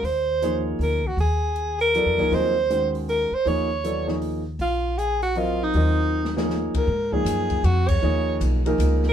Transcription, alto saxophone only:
X:1
M:3/4
L:1/8
Q:"Swing" 1/4=158
K:Ebdor
V:1 name="Alto saxophone"
c3 z B G | A3 B3 | c3 z B c | d4 z2 |
F2 A G F E- | E4 z B- | [K:G#dor] _B G3 F c- | c2 z3 A |]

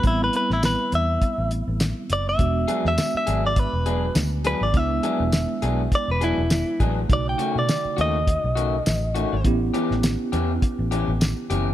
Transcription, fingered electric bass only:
X:1
M:4/4
L:1/16
Q:"Swing 16ths" 1/4=102
K:Emix
V:1 name="Fingered electric bass" clef=bass
A,,,2 z A,,,2 z E,,2 z A,,,2 A,,,2 z F,,,2 | E,,,2 z E,, z2 G,,,3 E,,,3 D,,3 G,,, | C,,2 z E,,,2 z B,,,2 z E,,,2 E,,,2 z A,,,2 | B,,,2 z B,, z2 ^D,,3 B,,,3 A,,,3 G,,, |
A,,,2 z A,,,2 z E,,2 z A,,,2 A,,,2 z F,,,2 |]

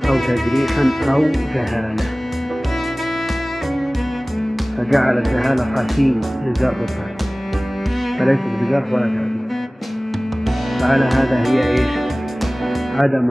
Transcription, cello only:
X:1
M:4/4
L:1/8
Q:"Swing 16ths" 1/4=92
K:Bm
V:1 name="Cello"
E E2 C B, A, B,2 | E E2 C B, A, A,2 | B, A,2 z G,2 G,2 | B, G,2 A,2 B, A,2 |
B,3 D2 A, B,2 |]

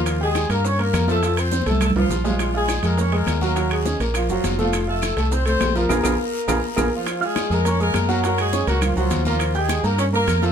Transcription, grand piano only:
X:1
M:4/4
L:1/8
Q:1/4=205
K:Bbm
V:1 name="Grand piano"
[B,B] [=G=g]2 [B,B] [Dd] [B,B]2 [F,F] | [F,F]2 [Cc] [=A,=A]2 [F,F]2 [_A,_A]- | [A,A] [Ff]2 [A,A] [B,B] [A,A]2 [G,G] | [G,G]2 [Dd] [B,B]2 [G,G]2 [=A,=A]- |
[=A,=A] [Ff]2 [A,A] [Cc] [A,A]2 [F,F] | [FAB] [FAB] z2 [FAB] z [FAB] z | z [Fff']2 [A,Aa] [B,Bb] [A,Aa]2 [G,Gg] | [G,Gg]2 [Ddd'] [B,Bb]2 [G,Gg]2 [B,Bb]- |
[B,Bb] [=G=g=g']2 [B,Bb] [Ddd'] [B,Bb]2 [F,Ff] |]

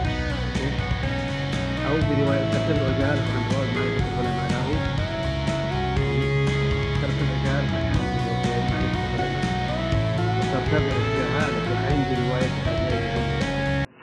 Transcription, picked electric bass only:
X:1
M:4/4
L:1/8
Q:1/4=121
K:Bmix
V:1 name="Picked electric bass" clef=bass
B,,, B,,, B,,, B,,, B,,, F,,, B,,, B,,, | A,,, A,,, A,,, A,,, A,,, A,,, A,,, A,,, | F,,, F,,, F,,, F,,, F,,, C,, F,,, ^B,,, | C,, C,, C,, C,, C,, C,, C,, ^A,,, |
B,,, B,,, B,,, B,,, B,,, F,,, B,,, B,,, | A,,, A,,, A,,, A,,, A,,, A,,, A,,, A,,, | F,,, F,,, F,,, F,,, F,,, C,, F,,, C,, |]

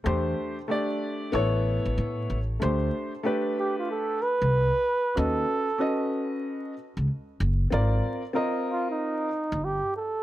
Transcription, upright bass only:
X:1
M:4/4
L:1/16
Q:"Swing 16ths" 1/4=94
K:Ddor
V:1 name="Upright bass" clef=bass
E,,2 z6 A,,,3 A,,, A,,2 A,,,2 | D,,2 z8 z C,,2 z3 | ^D,,2 z8 z ^C,, z2 ^F,,,2 | _A,,,2 z8 z G,,,2 z3 |]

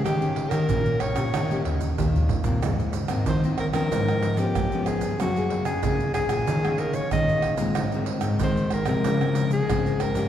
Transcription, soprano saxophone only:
X:1
M:4/4
L:1/16
Q:1/4=93
K:Ab
V:1 name="Soprano saxophone"
G3 B3 d4 z6 | z4 c2 B B4 G3 A2 | _G3 A3 A4 B d e3 z | z4 c2 B B4 A3 B2 |]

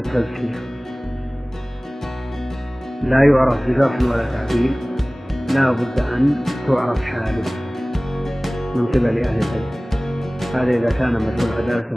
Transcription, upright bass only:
X:1
M:4/4
L:1/8
Q:"Swing" 1/4=122
K:B
V:1 name="Upright bass" clef=bass
B,,,4 F,,,4 | B,,,4 F,,,4 | B,,,4 F,,4 | B,,,4 F,,4 |
F,,,4 C,,4 | F,,,4 C,,4 |]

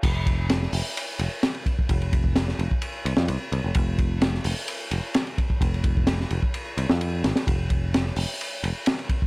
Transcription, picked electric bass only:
X:1
M:4/4
L:1/16
Q:1/4=129
K:Cm
V:1 name="Picked electric bass" clef=bass
F,,,4- F,,, z F,,, z3 F,,, z4 z | F,,,4- F,,, z F,,, z3 C,, F,, C,, z C,, F,,, | F,,,4- F,,, z F,,, z3 F,,, z4 z | F,,,4- F,,, z F,,, z3 C,, F,,3 A,,, z |
F,,,4- F,,, z F,,, z3 F,,, z4 z |]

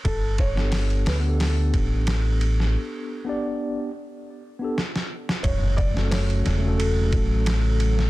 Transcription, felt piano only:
X:1
M:4/4
L:1/8
Q:"Swing 16ths" 1/4=89
K:F#phr
V:1 name="Felt piano"
A c2 B A3 z | z8 | c d c2 A3 z |]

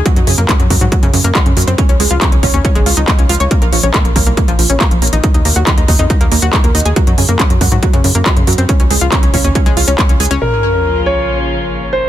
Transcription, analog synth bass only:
X:1
M:4/4
L:1/16
Q:1/4=139
K:Bbm
V:1 name="Analog synth bass" clef=bass
z G,, G,, G,, z G,, G,, A,, z G,, G,, G,, z G,, G,, G,, | z D,, D,, D,, z D,, D,, E,, z A,,, D,, D,, z D,, D,, D,, | z B,,, B,,, B,,, z B,,, B,,, C,, z B,,, B,,, B,,, z B,,, B,,, B,,, | z E,, E,, E,, z E,, E,, F,, z E,, E,, E,, z E,, E,, E,, |
z G,, G,, G,, z G,, G,, A,, z G,, G,, G,, z G,, G,, G,, | z D,, D,, D,, z D,, D,, E,, z D,, D,, D,, z D,, D,, D,, | B,,,16 |]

